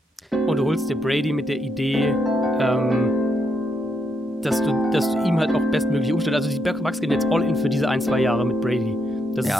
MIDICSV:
0, 0, Header, 1, 2, 480
1, 0, Start_track
1, 0, Tempo, 645856
1, 241, Time_signature, 4, 2, 24, 8
1, 7063, End_track
2, 0, Start_track
2, 0, Title_t, "Tine electric piano"
2, 0, Program_c, 0, 4
2, 236, Note_on_c, 0, 60, 64
2, 238, Note_on_c, 0, 57, 70
2, 241, Note_on_c, 0, 62, 66
2, 242, Note_on_c, 0, 66, 68
2, 246, Note_on_c, 0, 72, 83
2, 362, Control_c, 0, 64, 127
2, 895, Note_off_c, 0, 57, 0
2, 895, Note_off_c, 0, 60, 0
2, 897, Note_off_c, 0, 62, 0
2, 897, Note_off_c, 0, 66, 0
2, 900, Note_off_c, 0, 72, 0
2, 1440, Note_on_c, 0, 57, 67
2, 1442, Note_on_c, 0, 60, 68
2, 1442, Note_on_c, 0, 62, 67
2, 1447, Note_on_c, 0, 71, 64
2, 1448, Note_on_c, 0, 66, 67
2, 1496, Note_off_c, 0, 71, 0
2, 1499, Note_on_c, 0, 72, 80
2, 1678, Note_on_c, 0, 81, 59
2, 1681, Note_on_c, 0, 76, 48
2, 1710, Note_off_c, 0, 72, 0
2, 1802, Note_off_c, 0, 81, 0
2, 1804, Note_off_c, 0, 76, 0
2, 1807, Note_on_c, 0, 78, 63
2, 1808, Note_on_c, 0, 72, 53
2, 1913, Note_off_c, 0, 78, 0
2, 1914, Note_off_c, 0, 72, 0
2, 1928, Note_on_c, 0, 76, 62
2, 1929, Note_off_c, 0, 57, 0
2, 1930, Note_off_c, 0, 60, 0
2, 1930, Note_off_c, 0, 62, 0
2, 1933, Note_off_c, 0, 66, 0
2, 1933, Note_on_c, 0, 71, 49
2, 2048, Note_off_c, 0, 76, 0
2, 2050, Note_off_c, 0, 71, 0
2, 2053, Note_on_c, 0, 74, 57
2, 2057, Note_on_c, 0, 69, 46
2, 2156, Note_on_c, 0, 57, 71
2, 2159, Note_on_c, 0, 60, 68
2, 2165, Note_on_c, 0, 64, 66
2, 2166, Note_on_c, 0, 67, 68
2, 2169, Note_on_c, 0, 72, 83
2, 2170, Control_c, 0, 64, 0
2, 2280, Note_off_c, 0, 74, 0
2, 2282, Note_off_c, 0, 69, 0
2, 2297, Control_c, 0, 64, 127
2, 2814, Note_off_c, 0, 57, 0
2, 2816, Note_off_c, 0, 60, 0
2, 2819, Note_off_c, 0, 64, 0
2, 2819, Note_off_c, 0, 67, 0
2, 2821, Note_off_c, 0, 72, 0
2, 3349, Note_on_c, 0, 57, 78
2, 3351, Note_on_c, 0, 60, 65
2, 3352, Note_on_c, 0, 64, 71
2, 3352, Note_on_c, 0, 81, 63
2, 3356, Note_on_c, 0, 67, 64
2, 3357, Note_on_c, 0, 72, 78
2, 3476, Note_off_c, 0, 81, 0
2, 3482, Note_on_c, 0, 79, 60
2, 3588, Note_off_c, 0, 79, 0
2, 3598, Note_on_c, 0, 78, 61
2, 3720, Note_off_c, 0, 78, 0
2, 3732, Note_on_c, 0, 76, 61
2, 3828, Note_off_c, 0, 76, 0
2, 3837, Note_on_c, 0, 76, 61
2, 3843, Note_off_c, 0, 57, 0
2, 3844, Note_off_c, 0, 60, 0
2, 3845, Note_off_c, 0, 64, 0
2, 3847, Note_off_c, 0, 67, 0
2, 3848, Note_off_c, 0, 72, 0
2, 4062, Note_off_c, 0, 76, 0
2, 4075, Note_on_c, 0, 57, 70
2, 4075, Note_on_c, 0, 60, 69
2, 4078, Note_on_c, 0, 62, 65
2, 4078, Note_on_c, 0, 66, 65
2, 4084, Note_on_c, 0, 72, 82
2, 4090, Control_c, 0, 64, 0
2, 4219, Control_c, 0, 64, 127
2, 4734, Note_off_c, 0, 57, 0
2, 4734, Note_off_c, 0, 60, 0
2, 4735, Note_off_c, 0, 62, 0
2, 4736, Note_off_c, 0, 66, 0
2, 4739, Note_off_c, 0, 72, 0
2, 5276, Note_on_c, 0, 57, 79
2, 5279, Note_on_c, 0, 60, 67
2, 5280, Note_on_c, 0, 62, 67
2, 5281, Note_on_c, 0, 66, 70
2, 5287, Note_on_c, 0, 72, 81
2, 5767, Note_off_c, 0, 57, 0
2, 5768, Note_off_c, 0, 60, 0
2, 5769, Note_off_c, 0, 62, 0
2, 5770, Note_off_c, 0, 66, 0
2, 5773, Note_off_c, 0, 72, 0
2, 5997, Note_on_c, 0, 57, 74
2, 6002, Note_on_c, 0, 60, 65
2, 6004, Note_on_c, 0, 64, 67
2, 6004, Note_on_c, 0, 67, 65
2, 6005, Note_on_c, 0, 72, 77
2, 6009, Control_c, 0, 64, 0
2, 6155, Control_c, 0, 64, 127
2, 6655, Note_off_c, 0, 57, 0
2, 6658, Note_off_c, 0, 60, 0
2, 6658, Note_off_c, 0, 64, 0
2, 6659, Note_off_c, 0, 67, 0
2, 6659, Note_off_c, 0, 72, 0
2, 7063, End_track
0, 0, End_of_file